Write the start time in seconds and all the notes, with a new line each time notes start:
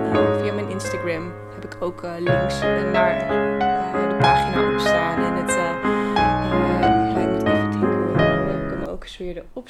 Already playing: A2 A3 C#4 F#4 C#5
0.12 G#2 G#3 D#4 G#4 C#5
0.85 C5
2.26 C#2 C#5
2.62 G#3 C#4 G#4 D#5
2.94 E5
3.29 G#3 C#4 G#4
3.61 F#5
3.94 G#3 C#4 G#4
4.20 C#2
4.24 G#5
4.55 G#3 C4 G#4
4.86 D#5
5.17 G#3 C4 G#4
5.49 C5
5.83 G#3 C4 G#4
6.16 B1 G#5
6.51 G#3 C#4 F4
6.83 A2 F#5
7.15 A3 C#4 F#4
7.46 G#2 D#5
7.82 F#3 C4 G#4
8.15 C#2 E3 C#4 G#4
8.19 D#5